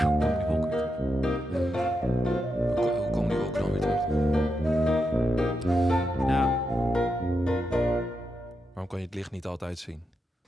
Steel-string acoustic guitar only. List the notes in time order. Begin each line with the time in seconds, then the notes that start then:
0.21 A#3 D4 G4
0.71 A#3 D#4 G4
1.23 A#3 D#4 G4
1.74 A3 C4 F4
2.25 A3 C4 F4
2.77 A#3 D4 F4
3.30 A#3 D4 F4
3.82 A#3 D4 G4
4.33 A#3 D4 G4
4.86 A#3 D#4 G4
5.37 A#3 D#4 G4
5.89 C4 F4 A4
6.42 C4 F4 A4
6.95 D4 F4 A#4
7.46 D4 F4 A#4
7.72 D4 F4 A#4